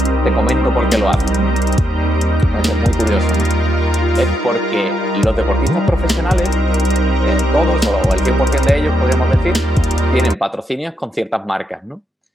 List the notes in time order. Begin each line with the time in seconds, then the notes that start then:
Already playing: C2 G3 C4 D#4 A#4
0.05 closed hi-hat
0.49 closed hi-hat
0.91 snare, closed hi-hat
1.13 C2, kick, closed hi-hat
1.20 closed hi-hat
1.28 closed hi-hat
1.34 closed hi-hat
1.56 closed hi-hat
1.62 closed hi-hat
1.67 closed hi-hat
1.72 closed hi-hat
1.78 D#2 F4 A#4, kick, closed hi-hat
2.21 closed hi-hat
2.43 D#2, kick
2.64 snare, closed hi-hat
2.86 D#2, kick, closed hi-hat
2.93 closed hi-hat
3.00 closed hi-hat
3.07 closed hi-hat
3.29 closed hi-hat
3.34 closed hi-hat
3.40 closed hi-hat
3.45 closed hi-hat
3.51 closed hi-hat
3.94 closed hi-hat
4.15 open hi-hat
5.23 C2 G3 C4 D#4 A#4, kick, closed hi-hat
5.66 G3, closed hi-hat
5.88 C2, kick
6.09 snare, closed hi-hat
6.20 A#1
6.31 C2, kick, closed hi-hat
6.38 closed hi-hat
6.45 closed hi-hat
6.52 closed hi-hat
6.74 closed hi-hat
6.80 closed hi-hat
6.85 closed hi-hat
6.90 closed hi-hat
6.96 closed hi-hat
7.39 closed hi-hat
7.82 snare, closed hi-hat
8.04 C2, kick, closed hi-hat
8.11 closed hi-hat
8.18 closed hi-hat
8.25 closed hi-hat
8.47 closed hi-hat
8.52 closed hi-hat
8.58 closed hi-hat
8.63 closed hi-hat
8.69 D#2 F4 A#4, kick, closed hi-hat
9.12 closed hi-hat
9.33 D#2, kick
9.55 snare, closed hi-hat
9.77 D#2, kick, closed hi-hat
9.84 closed hi-hat
9.91 closed hi-hat
9.98 closed hi-hat
10.20 closed hi-hat
10.25 closed hi-hat
10.30 closed hi-hat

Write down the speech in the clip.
te comento por qué lo hacen, ¿no? Es que es muy curioso, ¿no? Es porque los deportistas profesionales, eh, todos o el 100% de ellos, podríamos decir, tienen patrocinios con ciertas marcas, ¿no?